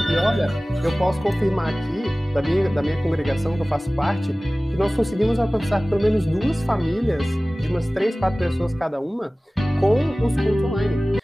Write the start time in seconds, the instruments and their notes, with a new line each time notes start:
0.08 fingered electric bass G1, clean electric guitar G3 A3 D4 F#4 D5
0.13 clean electric guitar B4
0.48 clean electric guitar F#4 B4
0.52 clean electric guitar D4
0.69 fingered electric bass B1
0.87 fingered electric bass D2, clean electric guitar G3 A3 D4 F#4 B4
1.26 fingered electric bass A1, clean electric guitar D4 F#4 B4
1.65 clean electric guitar A3 D4 F#4
1.69 clean electric guitar B4
2.04 fingered electric bass G1, clean electric guitar D4 F#4 B4
2.44 fingered electric bass F#1, clean electric guitar G3 A3 D4 F#4 B4
2.84 fingered electric bass F#1, clean electric guitar D4 F#4 B4
3.25 fingered electric bass G1, clean electric guitar G3 D4 E4 B4
3.63 clean electric guitar E4 B4
3.68 clean electric guitar D4
3.86 fingered electric bass C2
4.02 fingered electric bass G2, clean electric guitar G3 D4 E4 B4
4.42 fingered electric bass C2, clean electric guitar D4 E4 B4
4.81 clean electric guitar G3 D4 E4
4.85 clean electric guitar B4
5.21 fingered electric bass B1, clean electric guitar D4 E4 B4
5.60 fingered electric bass G1, clean electric guitar G3 D4 E4 B4
6.00 fingered electric bass G1, clean electric guitar E4 B4
6.04 clean electric guitar D4
6.41 fingered electric bass A1, clean electric guitar A3 C4 G4 B4
6.80 clean electric guitar G4 B4
6.84 clean electric guitar C4
7.03 fingered electric bass D2
7.19 fingered electric bass E2, clean electric guitar A3 C4 G4 B4
7.59 fingered electric bass A1, clean electric guitar G4 B4
7.63 clean electric guitar C4
7.99 clean electric guitar A3 C4 G4
8.03 clean electric guitar B4
8.21 fingered electric bass G1
8.39 fingered electric bass E1, clean electric guitar C4 G4 B4
8.61 fingered electric bass A1
9.57 fingered electric bass G1, clean electric guitar G3 B3 D4 F#4
9.96 clean electric guitar D4 F#4
10.01 clean electric guitar B3
10.18 fingered electric bass B1
10.36 fingered electric bass D2, clean electric guitar G3 B3 D4 G4
10.76 fingered electric bass A1, clean electric guitar B3 D4
11.14 clean electric guitar G3 B3 B4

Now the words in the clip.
E olha, eu posso confirmar aqui, da minha, da minha congregação, que eu faço parte, que nós conseguimos alcançar pelo menos duas famílias, de umas três, quatro pessoas cada uma, com os cultos online.